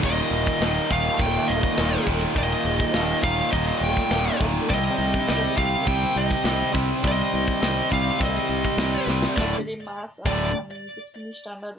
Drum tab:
CC |x---------------|----------------|----------------|----------------|
HH |----o---o---o---|o---o---o---o---|o---o---o---o---|o---o---o---o---|
SD |----o-------o---|----o-------o---|----o-------o---|----o-------o-oo|
BD |o--o--o-o--o--o-|o--o--o-o--o--o-|o--o--o-o--o--o-|o--o--o-o--o----|

CC |------x---------|
HH |----------------|
SD |o---------------|
BD |o-----o---------|